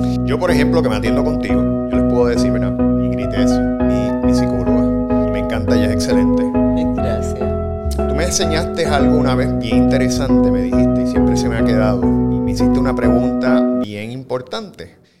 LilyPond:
<<
  \new Staff \with { instrumentName = "Synth keys" } { \time 4/4 \key b \mixolydian \tempo 4 = 104 << { r1 | r4. e''8 fis''8 gis''8 a''8 gis''8 | r1 | r1 |
r1 | r1 | } \\ { <b fis' dis''>8 r16 <b fis' a'>8. r16 <b fis' dis''>8 r16 <b fis' dis''>8 r16 <b fis' dis''>8 r16 | <b fis' dis''>8 r16 <b fis' dis''>8. r16 <b fis' dis''>8 r16 <b fis' dis''>8 r16 <b fis' dis''>8 r16 | <b gis' dis''>8 r16 <b gis' dis''>8. r16 <b gis' dis''>8 r16 <b gis' b'>8 r16 <b gis' dis''>8 r16 | <gis fis' e''>8 r16 <gis fis' e''>8. r16 <gis fis' e''>8 r16 <gis fis' e''>8 r16 <gis fis' e''>16 <b fis' dis''>8~ |
<b fis' dis''>8 r16 <b fis' dis''>8. r16 <b fis' b'>8 r16 <b fis' dis''>8 r16 <b fis' gis'>8 r16 | <b fis' dis''>8 r16 <b fis' a'>8. r16 <b fis' b'>8 r16 <b fis' dis''>8 r16 <b fis' dis''>8 r16 | } >> }
  \new Staff \with { instrumentName = "Sub bass" } { \clef bass \time 4/4 \key b \mixolydian b,,8. b,,8. gis,,4 b,,8 r16 b,,8 b,,16 | b,,8. b,,8. gis,,4 b,,8 r16 b,,8 a,,16 | gis,,8. gis,,8. fis,,4 gis,,8 r16 gis,,8 gis,,16 | e,,8. e,,8. cis,4 e,,8 r16 e,,16 b,,8~ |
b,,8. b,,8. gis,,4 b,,8 r16 b,,8 b,,16 | b,,8. b,,8. gis,,4 b,,16 r4 r16 | }
>>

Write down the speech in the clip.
Yo, por ejemplo, que me atiendo contigo, yo les puedo decir, mira, Ingrid es mi, mi psicóloga y me encanta, ella es excelente. Gracias. Tú me enseñaste algo una vez bien interesante, me dijiste, y siempre se me ha quedado, y me hiciste una pregunta bien importante.